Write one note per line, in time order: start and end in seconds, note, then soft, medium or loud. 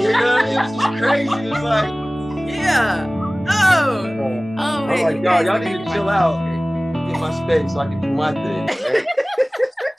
0.00 0.43 A2 medium
0.00 1.86 A3 medium
0.00 0.99 C#4 soft
0.00 0.21 E4 medium
0.00 0.20 G4 medium
0.20 0.96 A4 medium
0.41 1.52 A2 medium
0.41 1.30 E4 medium
1.00 1.54 C#4 soft
1.32 1.50 E4 soft
1.51 3.15 D2 medium
1.51 1.83 D4 medium
1.83 3.70 D3 medium
1.83 2.58 F#4 loud
2.37 2.93 E4 medium
2.58 3.67 A2 medium
2.58 3.68 D4 medium
2.96 3.70 A3 soft
3.15 3.48 F#2 medium
3.48 3.69 G2 medium
3.68 4.76 A2 medium
3.68 4.03 C#4 medium
4.03 4.23 A3 medium
4.03 4.78 E4 medium
4.24 5.84 A3 soft
4.59 4.79 D4 medium
4.77 5.86 A2 medium
4.77 5.31 C#4 medium
5.31 5.85 E4 medium
5.66 5.86 F#4 loud
5.86 7.49 E2 medium
5.86 6.19 E4 loud
6.20 8.00 E3 medium
6.20 6.95 E4 loud
6.40 6.74 B3 soft
6.75 8.01 B3 soft
6.94 8.00 B2 medium
6.94 7.28 D4 medium
7.29 8.03 E4 medium
7.49 7.81 F#2 medium
7.82 8.03 G2 medium
8.03 8.69 A2 medium
8.03 8.54 C#4 loud
8.36 8.69 E3 medium
8.36 8.69 E4 medium
8.56 8.69 C#4 medium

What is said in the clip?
You know, it was just crazy. It was like, Yeah. Oh. oh, Oh I'm like, you y'all- y'all need to chill out. t-shirt. let me get my space so I can do my thing. all right?